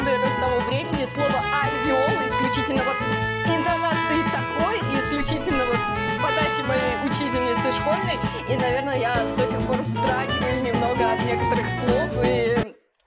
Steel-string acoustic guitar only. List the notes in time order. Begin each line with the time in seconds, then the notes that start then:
0.25 B3 E4 G#4
0.37 G#4
0.83 E4 G#4
1.17 B3 E4 G#4
1.29 E4 G#4
1.63 B3 E4 G#4
1.87 C#4 E4 A4
2.06 C#4 E4 A4
2.20 E4 A4
2.67 E4 A4
3.00 C#4 E4 A4
3.11 E4 A4
3.44 C#4 E4 A4
3.93 E4 A4
4.03 E4, muted steel-string acoustic guitar stroke
4.50 E4 A4
4.83 C#4 E4
4.88 A4
4.95 E4 A4
5.27 C#4 E4
5.32 A4
5.51 B3 E4 G#4
5.74 B3 E4 G#4
5.85 E4 G#4
6.31 E4 G#4
6.65 B3 E4
6.70 G#4
6.77 E4 G#4
7.12 B3 E4 G#4
7.55 B3 E4 G#4
7.68 E4 G#4
8.15 E4 G#4
8.47 E4 G#4, muted steel-string acoustic guitar stroke
8.59 E4 G#4
8.94 E4 G#4
9.15 C#4 E4 A4
9.37 E4 A4, muted steel-string acoustic guitar stroke
9.50 E4 A4
9.94 E4 A4
10.05 F#3 B3 E4 G#4
10.26 F#3 B3 E4 G#4
10.38 B3 E4, muted steel-string acoustic guitar stroke
10.72 F#3 B3 E4 G#4
10.97 A#3 C#4 F#4
11.16 A#3 C#4
11.20 F#4
11.30 C#4 F#4
11.79 C#4
11.86 A3 D4 F#4
12.10 A3 D4
12.14 F#4
12.23 D4 F#4
12.56 A3 D4 F#4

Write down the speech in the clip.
наверное, с того времени слово альвеолы исключительно вот интонации такой и исключительно вот подачи моей учительницы школьной, и, наверное, я до сих пор вздрагиваю немного от некоторых слов и